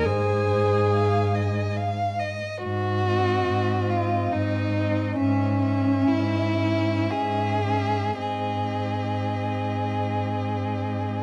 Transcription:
X:1
M:3/4
L:1/16
Q:1/4=69
K:Ab
V:1 name="Violin"
a8 z4 | z2 e4 e4 e2 | _f2 f4 f4 f2 | e12 |]
V:2 name="Violin"
c4 f2 e2 f2 e2 | _G6 F2 E4 | D4 _F4 A4 | A12 |]
V:3 name="Viola"
A8 z4 | z2 C4 C4 C2 | D2 D4 D4 D2 | C12 |]
V:4 name="Cello" clef=bass
A,,8- A,,3 z | A,,4 A,,4 A,,4 | A,,4 A,,4 A,,4 | A,,12 |]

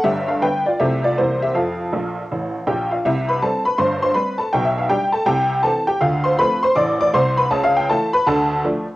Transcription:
X:1
M:4/4
L:1/8
Q:"Swing" 1/4=161
K:F
V:1 name="Honky-tonk piano"
[Ge] [Af] [=Bg] [Fd] [Ge] [Fd] [Ec] [Ge] | [Af]6 [Gg] [Ff] | [K:C] [Ee] [Bb] [Aa] [Bb] [cc'] [cc'] [Bb] [Aa] | (3g e f [Gg] [Aa] [Gg]2 [Aa] [Gg] |
[Ff] [cc'] [Bb] [cc'] [dd'] [dd'] [cc'] [Bb] | (3a f g [Aa] [Bb] [Aa]2 z2 |]
V:2 name="Honky-tonk piano" clef=bass
[G,,,G,,]2 [D,G,=B,]2 [C,,C,F,A,C]2 [C,,C,E,_B,C]2 | [F,,F,]2 [B,,,B,,]2 [A,,,A,,]2 [B,,,B,,]2 | [K:C] [C,,C,]2 [G,C]2 [G,,,G,,]2 [G,C]2 | [B,,,B,,]2 [G,D]2 [C,,C,]2 [E,C]2 |
[D,,D,]2 [F,A,C]2 [A,,,A,,]2 [C,,C,]2 | [^C,,^C,]2 [E,A,E]2 [D,,D,]2 [F,A,D]2 |]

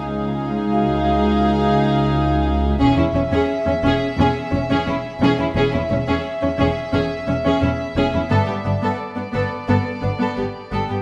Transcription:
X:1
M:4/4
L:1/16
Q:1/4=87
K:E
V:1 name="Vibraphone"
g4 [F^e]12 | z8 g8- | g4 z12 | [=d=d']12 z2 [=G=g]2 |]
V:2 name="Violin section"
^e16 | e16 | e16- | e4 =d12 |]
V:3 name="Violin section"
G16 | G E C G z C G z G z C G E z G E | G E C G z C G z G z C G E z G E | A =G =D A z D A z A z D A G z A G |]
V:4 name="Viola section"
D16 | C C C C z C C z C z C C C z C C | C C C C z C C z C z C C C z C C | B, B, B, B, z B, B, z B, z B, B, B, z B, B, |]
V:5 name="Cello section" clef=bass
C,,16 | E,, E,, E,, E,, z E,, E,, z E,, z E,, E,, E,, z E,, E,, | E,, E,, E,, E,, z E,, E,, z E,, z E,, E,, E,, z E,, E,, | =G,, G,, G,, G,, z G,, G,, z G,, z G,, G,, G,, z G,, G,, |]
V:6 name="Double bass section" clef=bass
C,,16 | E,,, z E,,, z3 E,,, z E,,, z E,,, z E,,, z E,,, z | E,,, z E,,, z3 E,,, z E,,, z E,,, z E,,, z E,,, z | =G,,, z G,,, z3 G,,, z G,,, z G,,, z G,,, z G,,, z |]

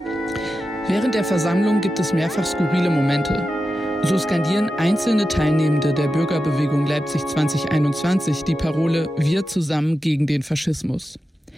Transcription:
X:1
M:4/4
L:1/16
Q:1/4=49
K:Db
V:1 name="Flute"
=g8 a4 a4 | a4 a8- a2 z2 |]
V:2 name="Oboe"
_c2 =A6 f4 e4 | e4 d8- d2 z2 |]
V:3 name="Clarinet"
=E8 F2 D2 _E3 z | F12- F2 z2 |]
V:4 name="French horn"
^C8 D4 =C4 | F4 E2 D6 B4 |]
V:5 name="Bassoon" clef=bass
=A,,8 _A,,8 | D,12- D,2 z2 |]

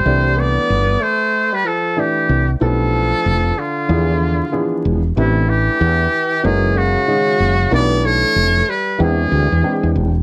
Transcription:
X:1
M:4/4
L:1/16
Q:"Swing 16ths" 1/4=94
K:C
V:1 name="Muted trumpet"
c2 d4 c3 B A2 G3 z | A6 F8 z2 | E2 G6 ^G2 ^F6 | d2 ^c4 B2 ^G6 z2 |]
V:2 name="Upright piano"
[E,A,DGd]6 z6 [E,A,DGd]2 z2 | [A,^CDEGB]6 z2 [E,F,B,D^G]4 [E,F,B,DG]2 z2 | [E,A,DGB]6 z2 [^G,^C^D^F^A]4 [^D,G,CF^G]2 z2 | [E,A,DGB]6 z2 [E,^G,^B,D=g]4 [E,^G,B,D=g]2 z2 |]
V:3 name="Tenor saxophone" clef=bass
G,2 B,4 A,3 G, F,2 E,3 z | F,6 D,8 z2 | C,2 E,6 E,2 ^C,6 | B,2 A,4 G,2 E,6 z2 |]
V:4 name="Fretless electric bass" clef=bass
C,,4 G,,,2 z8 C,,2 | B,,,4 F,,,2 z2 E,,4 z2 E,,,2 | A,,,4 E,,2 z2 ^F,,,4 z2 F,,,2 | B,,,4 F,,,2 z2 E,,2 D,, E,, z E,, E,,,2 |]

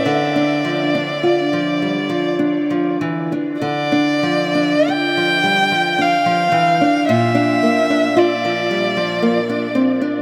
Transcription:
X:1
M:3/4
L:1/16
Q:1/4=54
K:Dm
V:1 name="Violin"
d8 z4 | d4 g4 f4 | e4 d6 z2 |]
V:2 name="Nylon-string guitar" clef=bass
D, D F, D F F, G, F, D F, E, D | D, D F, D F F, G, F, D F, E, D | B,, D B, D F F, G, F, B, D C D |]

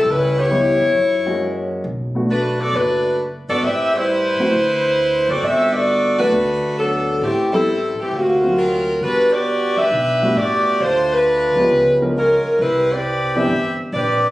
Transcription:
X:1
M:4/4
L:1/8
Q:"Swing" 1/4=134
K:G
V:1 name="Saxophone section"
[G,^CEB] [B,EG^c]6 z | z2 [A,DFB] [B,FAd] [A,DFB]2 z [B,FAd] | [CGBe] [G,EBc]6 [CFAd] | [CFAe] [B,FAd]2 [A,DFB]3 [F,B,DA]2 |
[E,A,CG] [G,CEA]2 [E,A,CG] [C,^A,^EF]2 [F,CE^A]2 | [G,DFB] [B,FGd]2 [DGBe]3 [B,FGd]2 | [A,D=Fc] [A,DFB]4- [A,DFB] [^G,^C^E_B]2 | [G,CEB] [CGBd]2 [CGBe]2 z [CGBd]2 |]
V:2 name="Grand piano"
z2 [G,B,_E=E] z2 [_A,^A,^CF]3 | z [A,B,DF] z6 | z3 [A,CEF] z4 | z3 [A,B,DF] z4 |
z [G,B,CE] z3 [F,^A,C^E] z2 | z4 z [G,A,B,DF] z2 | z3 [=F,_A,B,^CG]2 [^E,^G,B,C_B] z2 | z3 [E,B,CDG] z4 |]
V:3 name="Upright bass" clef=bass
^C,,3 E,, F,,4 | B,,,4 F,,,3 G,,, | A,,,3 z D,,3 F,,, | G,,,4 D,,4 |
A,,,3 z D,,4 | G,,,3 D,, B,,,2 A,,2 | D,,3 D,, ^C,,3 z | C,,4 G,,,2 _B,,,2 |]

